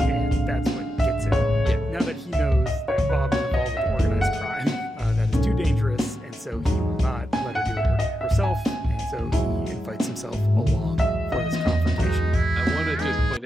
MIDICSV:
0, 0, Header, 1, 5, 480
1, 0, Start_track
1, 0, Key_signature, 4, "major"
1, 0, Tempo, 666667
1, 955, Time_signature, 4, 2, 24, 8
1, 9625, End_track
2, 0, Start_track
2, 0, Title_t, "Muted trumpet"
2, 0, Program_c, 0, 59
2, 8654, Note_on_c, 0, 63, 91
2, 8892, Note_on_c, 0, 64, 99
2, 8903, Note_off_c, 0, 63, 0
2, 9371, Note_on_c, 0, 68, 98
2, 9381, Note_off_c, 0, 64, 0
2, 9625, Note_off_c, 0, 68, 0
2, 9625, End_track
3, 0, Start_track
3, 0, Title_t, "Upright piano"
3, 0, Program_c, 1, 0
3, 0, Note_on_c, 1, 50, 52
3, 0, Note_on_c, 1, 56, 47
3, 0, Note_on_c, 1, 77, 91
3, 1, Note_on_c, 1, 60, 57
3, 688, Note_off_c, 1, 77, 0
3, 716, Note_on_c, 1, 76, 96
3, 924, Note_off_c, 1, 50, 0
3, 926, Note_off_c, 1, 56, 0
3, 929, Note_off_c, 1, 60, 0
3, 948, Note_on_c, 1, 49, 55
3, 951, Note_on_c, 1, 56, 53
3, 951, Note_on_c, 1, 73, 94
3, 955, Note_on_c, 1, 59, 59
3, 962, Note_off_c, 1, 76, 0
3, 1191, Note_on_c, 1, 69, 67
3, 1200, Note_off_c, 1, 73, 0
3, 1286, Note_off_c, 1, 49, 0
3, 1288, Note_off_c, 1, 56, 0
3, 1290, Note_off_c, 1, 59, 0
3, 1416, Note_off_c, 1, 69, 0
3, 1676, Note_on_c, 1, 76, 78
3, 1914, Note_on_c, 1, 75, 84
3, 1923, Note_off_c, 1, 76, 0
3, 1950, Note_off_c, 1, 75, 0
3, 2075, Note_on_c, 1, 73, 74
3, 2227, Note_on_c, 1, 71, 76
3, 2239, Note_off_c, 1, 73, 0
3, 2389, Note_on_c, 1, 73, 88
3, 2396, Note_off_c, 1, 71, 0
3, 2547, Note_on_c, 1, 75, 92
3, 2557, Note_off_c, 1, 73, 0
3, 2712, Note_on_c, 1, 76, 89
3, 2716, Note_off_c, 1, 75, 0
3, 2878, Note_on_c, 1, 52, 55
3, 2881, Note_on_c, 1, 56, 53
3, 2885, Note_on_c, 1, 57, 68
3, 3033, Note_on_c, 1, 78, 109
3, 3043, Note_off_c, 1, 76, 0
3, 3211, Note_off_c, 1, 52, 0
3, 3213, Note_off_c, 1, 56, 0
3, 3215, Note_off_c, 1, 57, 0
3, 3485, Note_off_c, 1, 78, 0
3, 3832, Note_on_c, 1, 51, 52
3, 3836, Note_on_c, 1, 57, 49
3, 3842, Note_on_c, 1, 61, 61
3, 4765, Note_off_c, 1, 51, 0
3, 4767, Note_off_c, 1, 57, 0
3, 4769, Note_off_c, 1, 61, 0
3, 4789, Note_on_c, 1, 54, 60
3, 4793, Note_on_c, 1, 56, 52
3, 4798, Note_on_c, 1, 63, 63
3, 5127, Note_off_c, 1, 54, 0
3, 5129, Note_off_c, 1, 56, 0
3, 5132, Note_off_c, 1, 63, 0
3, 5278, Note_on_c, 1, 80, 97
3, 5425, Note_off_c, 1, 80, 0
3, 5437, Note_on_c, 1, 78, 99
3, 5585, Note_off_c, 1, 78, 0
3, 5593, Note_on_c, 1, 76, 82
3, 5751, Note_on_c, 1, 75, 88
3, 5759, Note_off_c, 1, 76, 0
3, 5787, Note_off_c, 1, 75, 0
3, 5910, Note_on_c, 1, 76, 78
3, 6072, Note_on_c, 1, 80, 85
3, 6077, Note_off_c, 1, 76, 0
3, 6710, Note_on_c, 1, 54, 55
3, 6717, Note_on_c, 1, 56, 53
3, 6719, Note_on_c, 1, 64, 71
3, 6765, Note_off_c, 1, 80, 0
3, 7902, Note_off_c, 1, 54, 0
3, 7905, Note_off_c, 1, 56, 0
3, 7913, Note_on_c, 1, 54, 46
3, 7915, Note_on_c, 1, 56, 41
3, 7916, Note_on_c, 1, 76, 96
3, 7918, Note_on_c, 1, 75, 51
3, 8130, Note_off_c, 1, 54, 0
3, 8131, Note_off_c, 1, 56, 0
3, 8132, Note_off_c, 1, 75, 0
3, 8151, Note_on_c, 1, 75, 100
3, 8163, Note_off_c, 1, 76, 0
3, 8604, Note_off_c, 1, 75, 0
3, 8608, Note_off_c, 1, 64, 0
3, 8624, Note_on_c, 1, 54, 57
3, 8629, Note_on_c, 1, 59, 67
3, 8632, Note_on_c, 1, 75, 66
3, 8636, Note_on_c, 1, 66, 77
3, 8672, Note_on_c, 1, 56, 67
3, 8684, Note_off_c, 1, 54, 0
3, 9312, Note_off_c, 1, 59, 0
3, 9314, Note_off_c, 1, 75, 0
3, 9316, Note_off_c, 1, 66, 0
3, 9334, Note_off_c, 1, 56, 0
3, 9347, Note_on_c, 1, 56, 64
3, 9352, Note_on_c, 1, 59, 60
3, 9358, Note_on_c, 1, 63, 59
3, 9359, Note_on_c, 1, 68, 71
3, 9531, Note_off_c, 1, 56, 0
3, 9534, Note_off_c, 1, 59, 0
3, 9537, Note_off_c, 1, 63, 0
3, 9538, Note_off_c, 1, 68, 0
3, 9625, End_track
4, 0, Start_track
4, 0, Title_t, "Upright bass"
4, 0, Program_c, 2, 32
4, 0, Note_on_c, 2, 34, 91
4, 178, Note_off_c, 2, 34, 0
4, 227, Note_on_c, 2, 34, 81
4, 411, Note_off_c, 2, 34, 0
4, 856, Note_on_c, 2, 32, 81
4, 931, Note_off_c, 2, 32, 0
4, 956, Note_on_c, 2, 33, 104
4, 1136, Note_off_c, 2, 33, 0
4, 1678, Note_on_c, 2, 37, 81
4, 1858, Note_off_c, 2, 37, 0
4, 2147, Note_on_c, 2, 37, 75
4, 2330, Note_off_c, 2, 37, 0
4, 2778, Note_on_c, 2, 29, 78
4, 2851, Note_off_c, 2, 29, 0
4, 2873, Note_on_c, 2, 30, 95
4, 3055, Note_off_c, 2, 30, 0
4, 3594, Note_on_c, 2, 33, 91
4, 3775, Note_off_c, 2, 33, 0
4, 3837, Note_on_c, 2, 35, 98
4, 4017, Note_off_c, 2, 35, 0
4, 4063, Note_on_c, 2, 33, 83
4, 4249, Note_off_c, 2, 33, 0
4, 4693, Note_on_c, 2, 39, 81
4, 4769, Note_off_c, 2, 39, 0
4, 4791, Note_on_c, 2, 40, 102
4, 4974, Note_off_c, 2, 40, 0
4, 5512, Note_on_c, 2, 44, 82
4, 5694, Note_off_c, 2, 44, 0
4, 5984, Note_on_c, 2, 44, 83
4, 6169, Note_off_c, 2, 44, 0
4, 6613, Note_on_c, 2, 39, 88
4, 6688, Note_off_c, 2, 39, 0
4, 6712, Note_on_c, 2, 40, 103
4, 6894, Note_off_c, 2, 40, 0
4, 7435, Note_on_c, 2, 44, 80
4, 7680, Note_off_c, 2, 44, 0
4, 7680, Note_on_c, 2, 52, 108
4, 7859, Note_off_c, 2, 52, 0
4, 7905, Note_on_c, 2, 40, 81
4, 8090, Note_off_c, 2, 40, 0
4, 8152, Note_on_c, 2, 52, 92
4, 8334, Note_off_c, 2, 52, 0
4, 8393, Note_on_c, 2, 40, 95
4, 8574, Note_off_c, 2, 40, 0
4, 8635, Note_on_c, 2, 40, 101
4, 9566, Note_off_c, 2, 40, 0
4, 9625, End_track
5, 0, Start_track
5, 0, Title_t, "Drums"
5, 0, Note_on_c, 9, 36, 85
5, 0, Note_on_c, 9, 42, 80
5, 69, Note_off_c, 9, 36, 0
5, 69, Note_off_c, 9, 42, 0
5, 225, Note_on_c, 9, 36, 92
5, 229, Note_on_c, 9, 42, 65
5, 297, Note_off_c, 9, 36, 0
5, 301, Note_off_c, 9, 42, 0
5, 472, Note_on_c, 9, 42, 90
5, 478, Note_on_c, 9, 38, 112
5, 544, Note_off_c, 9, 42, 0
5, 550, Note_off_c, 9, 38, 0
5, 708, Note_on_c, 9, 36, 88
5, 716, Note_on_c, 9, 42, 79
5, 780, Note_off_c, 9, 36, 0
5, 788, Note_off_c, 9, 42, 0
5, 954, Note_on_c, 9, 36, 98
5, 958, Note_on_c, 9, 42, 88
5, 1026, Note_off_c, 9, 36, 0
5, 1030, Note_off_c, 9, 42, 0
5, 1197, Note_on_c, 9, 36, 91
5, 1198, Note_on_c, 9, 42, 75
5, 1269, Note_off_c, 9, 36, 0
5, 1270, Note_off_c, 9, 42, 0
5, 1440, Note_on_c, 9, 42, 81
5, 1442, Note_on_c, 9, 38, 121
5, 1512, Note_off_c, 9, 42, 0
5, 1514, Note_off_c, 9, 38, 0
5, 1674, Note_on_c, 9, 42, 76
5, 1746, Note_off_c, 9, 42, 0
5, 1814, Note_on_c, 9, 36, 99
5, 1886, Note_off_c, 9, 36, 0
5, 1918, Note_on_c, 9, 42, 81
5, 1990, Note_off_c, 9, 42, 0
5, 2146, Note_on_c, 9, 36, 93
5, 2148, Note_on_c, 9, 42, 71
5, 2218, Note_off_c, 9, 36, 0
5, 2220, Note_off_c, 9, 42, 0
5, 2389, Note_on_c, 9, 42, 94
5, 2395, Note_on_c, 9, 38, 104
5, 2461, Note_off_c, 9, 42, 0
5, 2467, Note_off_c, 9, 38, 0
5, 2530, Note_on_c, 9, 36, 81
5, 2602, Note_off_c, 9, 36, 0
5, 2634, Note_on_c, 9, 42, 79
5, 2706, Note_off_c, 9, 42, 0
5, 2873, Note_on_c, 9, 36, 98
5, 2875, Note_on_c, 9, 42, 86
5, 2945, Note_off_c, 9, 36, 0
5, 2947, Note_off_c, 9, 42, 0
5, 3117, Note_on_c, 9, 42, 74
5, 3189, Note_off_c, 9, 42, 0
5, 3358, Note_on_c, 9, 42, 79
5, 3360, Note_on_c, 9, 38, 124
5, 3430, Note_off_c, 9, 42, 0
5, 3432, Note_off_c, 9, 38, 0
5, 3591, Note_on_c, 9, 46, 55
5, 3663, Note_off_c, 9, 46, 0
5, 3835, Note_on_c, 9, 42, 80
5, 3836, Note_on_c, 9, 36, 86
5, 3907, Note_off_c, 9, 42, 0
5, 3908, Note_off_c, 9, 36, 0
5, 4063, Note_on_c, 9, 36, 94
5, 4066, Note_on_c, 9, 42, 69
5, 4135, Note_off_c, 9, 36, 0
5, 4138, Note_off_c, 9, 42, 0
5, 4309, Note_on_c, 9, 42, 84
5, 4314, Note_on_c, 9, 38, 109
5, 4381, Note_off_c, 9, 42, 0
5, 4386, Note_off_c, 9, 38, 0
5, 4554, Note_on_c, 9, 42, 83
5, 4626, Note_off_c, 9, 42, 0
5, 4791, Note_on_c, 9, 36, 106
5, 4795, Note_on_c, 9, 42, 92
5, 4863, Note_off_c, 9, 36, 0
5, 4867, Note_off_c, 9, 42, 0
5, 5034, Note_on_c, 9, 36, 89
5, 5034, Note_on_c, 9, 42, 76
5, 5106, Note_off_c, 9, 36, 0
5, 5106, Note_off_c, 9, 42, 0
5, 5276, Note_on_c, 9, 42, 83
5, 5279, Note_on_c, 9, 38, 127
5, 5348, Note_off_c, 9, 42, 0
5, 5351, Note_off_c, 9, 38, 0
5, 5510, Note_on_c, 9, 42, 76
5, 5582, Note_off_c, 9, 42, 0
5, 5651, Note_on_c, 9, 36, 95
5, 5723, Note_off_c, 9, 36, 0
5, 5757, Note_on_c, 9, 42, 85
5, 5829, Note_off_c, 9, 42, 0
5, 5983, Note_on_c, 9, 36, 90
5, 5986, Note_on_c, 9, 42, 69
5, 6055, Note_off_c, 9, 36, 0
5, 6058, Note_off_c, 9, 42, 0
5, 6229, Note_on_c, 9, 42, 92
5, 6234, Note_on_c, 9, 38, 109
5, 6301, Note_off_c, 9, 42, 0
5, 6306, Note_off_c, 9, 38, 0
5, 6368, Note_on_c, 9, 36, 79
5, 6440, Note_off_c, 9, 36, 0
5, 6472, Note_on_c, 9, 42, 88
5, 6544, Note_off_c, 9, 42, 0
5, 6711, Note_on_c, 9, 36, 102
5, 6714, Note_on_c, 9, 42, 100
5, 6783, Note_off_c, 9, 36, 0
5, 6786, Note_off_c, 9, 42, 0
5, 6957, Note_on_c, 9, 42, 72
5, 7029, Note_off_c, 9, 42, 0
5, 7198, Note_on_c, 9, 42, 86
5, 7200, Note_on_c, 9, 38, 127
5, 7270, Note_off_c, 9, 42, 0
5, 7272, Note_off_c, 9, 38, 0
5, 7433, Note_on_c, 9, 42, 75
5, 7505, Note_off_c, 9, 42, 0
5, 7679, Note_on_c, 9, 36, 83
5, 7680, Note_on_c, 9, 42, 79
5, 7751, Note_off_c, 9, 36, 0
5, 7752, Note_off_c, 9, 42, 0
5, 7906, Note_on_c, 9, 36, 95
5, 7909, Note_on_c, 9, 42, 70
5, 7978, Note_off_c, 9, 36, 0
5, 7981, Note_off_c, 9, 42, 0
5, 8299, Note_on_c, 9, 38, 60
5, 8371, Note_off_c, 9, 38, 0
5, 8399, Note_on_c, 9, 38, 97
5, 8471, Note_off_c, 9, 38, 0
5, 8538, Note_on_c, 9, 38, 84
5, 8610, Note_off_c, 9, 38, 0
5, 8634, Note_on_c, 9, 36, 91
5, 8637, Note_on_c, 9, 42, 96
5, 8706, Note_off_c, 9, 36, 0
5, 8709, Note_off_c, 9, 42, 0
5, 8878, Note_on_c, 9, 36, 83
5, 8880, Note_on_c, 9, 42, 72
5, 8950, Note_off_c, 9, 36, 0
5, 8952, Note_off_c, 9, 42, 0
5, 9120, Note_on_c, 9, 42, 79
5, 9122, Note_on_c, 9, 38, 119
5, 9192, Note_off_c, 9, 42, 0
5, 9194, Note_off_c, 9, 38, 0
5, 9353, Note_on_c, 9, 42, 73
5, 9425, Note_off_c, 9, 42, 0
5, 9494, Note_on_c, 9, 36, 94
5, 9566, Note_off_c, 9, 36, 0
5, 9600, Note_on_c, 9, 42, 82
5, 9625, Note_off_c, 9, 42, 0
5, 9625, End_track
0, 0, End_of_file